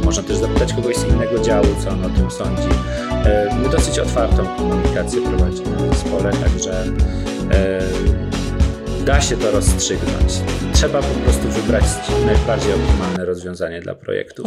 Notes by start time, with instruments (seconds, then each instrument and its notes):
Already playing: string machine A3 C#4 E4
0.03 analog synth bass A1, synth arpeggio sound E3, analog polysynth E4, string machine B4, kick, closed hi-hat
0.16 closed hi-hat
0.29 analog synth bass A1, synth arpeggio sound A3, analog polysynth A4, closed hi-hat
0.43 analog synth bass A1, synth arpeggio sound C#4, closed hi-hat
0.56 analog synth bass A1, synth arpeggio sound E3, kick, snare, closed hi-hat
0.70 analog synth bass A1
0.83 synth arpeggio sound A3, analog polysynth B4, closed hi-hat
0.96 analog synth bass A1, synth arpeggio sound C#4, closed hi-hat
1.10 analog synth bass A2, synth arpeggio sound E3, analog polysynth C#5, kick, closed hi-hat
1.37 analog synth bass E1, synth arpeggio sound A3, analog polysynth A4, closed hi-hat
1.50 analog synth bass A1, synth arpeggio sound C#4, closed hi-hat
1.63 analog synth bass A1, synth arpeggio sound E3, kick, snare, closed hi-hat
1.77 analog synth bass A1
1.90 analog synth bass A1, synth arpeggio sound A3, closed hi-hat
2.03 analog synth bass A1, synth arpeggio sound C#4, closed hi-hat
2.17 analog synth bass B1, synth arpeggio sound F#3, string machine B3 D4 F#4 D5, analog polysynth B4, kick, closed hi-hat
2.30 closed hi-hat
2.44 analog synth bass B1, synth arpeggio sound B3, analog polysynth D5, closed hi-hat
2.57 analog synth bass B1, synth arpeggio sound D4, closed hi-hat
2.71 analog synth bass B1, synth arpeggio sound F#3, kick, snare, closed hi-hat
2.84 analog synth bass B1
2.97 synth arpeggio sound B3, analog polysynth E5, closed hi-hat
3.10 analog synth bass B1, synth arpeggio sound D4, closed hi-hat
3.24 analog synth bass F#1, synth arpeggio sound F#3, analog polysynth F#5, kick, closed hi-hat
3.51 analog synth bass A1, synth arpeggio sound B3, analog polysynth D5, closed hi-hat
3.64 analog synth bass B1, synth arpeggio sound D4, closed hi-hat
3.78 analog synth bass B1, synth arpeggio sound F#3, kick, snare, closed hi-hat
3.91 analog synth bass B1
4.04 analog synth bass B1, synth arpeggio sound B3, closed hi-hat
4.18 analog synth bass B1, synth arpeggio sound D4, closed hi-hat
4.31 analog synth bass B1, synth arpeggio sound F#3, analog polysynth F#4, string machine C#5, kick, closed hi-hat
4.44 closed hi-hat
4.58 analog synth bass B1, synth arpeggio sound B3, analog polysynth G#4, closed hi-hat
4.72 analog synth bass B1, synth arpeggio sound D4, closed hi-hat
4.85 analog synth bass B1, synth arpeggio sound F#3, kick, snare, closed hi-hat
4.98 analog synth bass B1, closed hi-hat
5.12 synth arpeggio sound B3, analog polysynth F#4, snare, closed hi-hat
5.25 analog synth bass B1, synth arpeggio sound D4, closed hi-hat
5.38 analog synth bass F#1, synth arpeggio sound F#3, kick, closed hi-hat
5.52 closed hi-hat
5.65 analog synth bass A1, synth arpeggio sound B3, analog polysynth G#4, closed hi-hat
5.79 analog synth bass B1, synth arpeggio sound D4, closed hi-hat
5.92 analog synth bass F#1, synth arpeggio sound F#3, kick, snare, closed hi-hat
6.05 analog synth bass B1, snare, closed hi-hat
6.19 analog synth bass B1, synth arpeggio sound B3, closed hi-hat
6.32 analog synth bass B1, synth arpeggio sound D4, snare, closed hi-hat
6.46 analog synth bass F#1, synth arpeggio sound F#3, tine electric piano A3 C#4 F#4 C#5, string machine A3 C#4 F#4 C#5, analog polysynth A4, kick, snare, closed hi-hat, riser
6.59 closed hi-hat
6.72 analog synth bass F#1, synth arpeggio sound A3, open hi-hat
6.86 analog synth bass F#1, synth arpeggio sound C#4, closed hi-hat
6.99 analog synth bass F#1, synth arpeggio sound F#3, kick, closed hi-hat
7.13 analog synth bass F#1
7.26 synth arpeggio sound A3, tine electric piano A3 C#4 F#4 B4, snare, open hi-hat
7.39 analog synth bass F#1, synth arpeggio sound C#4, closed hi-hat
7.53 analog synth bass F#2, synth arpeggio sound F#3, analog polysynth B4, kick, snare, closed hi-hat
7.80 analog synth bass E1, synth arpeggio sound A3, analog polysynth G#4, open hi-hat
7.93 analog synth bass F#1, synth arpeggio sound C#4, snare, closed hi-hat
8.06 analog synth bass F#1, synth arpeggio sound F#3, kick, closed hi-hat
8.20 analog synth bass F#1
8.32 analog synth bass F#1, synth arpeggio sound A3, snare, open hi-hat
8.46 analog synth bass F#1, synth arpeggio sound C#4, closed hi-hat
8.60 analog synth bass F#1, synth arpeggio sound F#3, tine electric piano A3 C#4 F#4 C#5, analog polysynth A4, string machine B4, kick, snare, closed hi-hat
8.74 closed hi-hat
8.86 analog synth bass F#1, synth arpeggio sound A3, open hi-hat
9.00 analog synth bass F#1, synth arpeggio sound C#4, closed hi-hat
9.13 analog synth bass F#1, synth arpeggio sound F#3, kick, closed hi-hat
9.27 analog synth bass F#1
9.40 tine electric piano A3 C#4 F#4 B4, synth arpeggio sound A3, snare, open hi-hat
9.54 analog synth bass F#1, synth arpeggio sound C#4, closed hi-hat
9.67 analog synth bass F#2, synth arpeggio sound F#3, analog polysynth B4, kick, snare, closed hi-hat
9.94 analog synth bass E1, synth arpeggio sound A3, analog polysynth C#5, open hi-hat
10.06 analog synth bass F#1, synth arpeggio sound C#4, snare, closed hi-hat
10.20 analog synth bass F#1, synth arpeggio sound F#3, kick, closed hi-hat
10.34 analog synth bass F#1
10.47 analog synth bass F#1, synth arpeggio sound A3, snare, open hi-hat
10.60 analog synth bass F#1, synth arpeggio sound C#4, closed hi-hat
10.74 analog synth bass C#2, synth arpeggio sound E3, tine electric piano G#3 C#4 E4 B4, string machine G#3 E4, analog polysynth C#5, kick, snare, closed hi-hat
10.88 closed hi-hat
11.01 analog synth bass C#2, synth arpeggio sound G#3, snare, open hi-hat
11.14 analog synth bass C#2, synth arpeggio sound B3, closed hi-hat
11.27 analog synth bass C#2, synth arpeggio sound E3, kick, snare, closed hi-hat
11.41 analog synth bass C#2
11.54 tine electric piano G#3 C#4 E4 G#4, synth arpeggio sound G#3, snare, open hi-hat
11.68 analog synth bass C#2, synth arpeggio sound B3, closed hi-hat
11.81 analog synth bass G#1, synth arpeggio sound E3, analog polysynth F#5, kick, snare, closed hi-hat
12.08 analog synth bass B1, synth arpeggio sound G#3, analog polysynth G#4, snare, open hi-hat
12.22 analog synth bass C#2, synth arpeggio sound B3, closed hi-hat
12.35 analog synth bass C#2, synth arpeggio sound E3, kick, snare, closed hi-hat
12.48 analog synth bass C#2
12.62 analog synth bass C#2, synth arpeggio sound G#3, snare, open hi-hat
12.75 analog synth bass C#2, synth arpeggio sound B3, closed hi-hat
12.88 analog synth bass C#2, synth arpeggio sound E3, tine electric piano G#3 C#4 E4 B4, analog polysynth B4, kick, snare, closed hi-hat
13.02 snare, closed hi-hat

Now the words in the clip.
Można też zapytać kogoś z innego działu, co on o tym sądzi. My dosyć otwartą komunikację prowadzimy w zespole, także da się to rozstrzygnąć. To trzeba po prostu wybrać najbardziej optymalne rozwiązanie dla projektu.